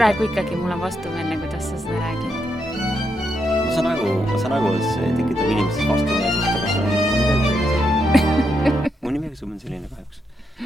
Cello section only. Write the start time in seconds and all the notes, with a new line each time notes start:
0.05 D2
0.51 F#2
0.96 G2
1.41 D2
1.86 A2
2.29 E2
2.75 C2
3.18 D2
3.63 E2
4.05 G#2
4.50 A2
4.94 E2
5.37 A2
5.79 D3
6.22 A#2
6.66 G2
7.11 C3
7.56 D3
8.01 D#3
8.45 D3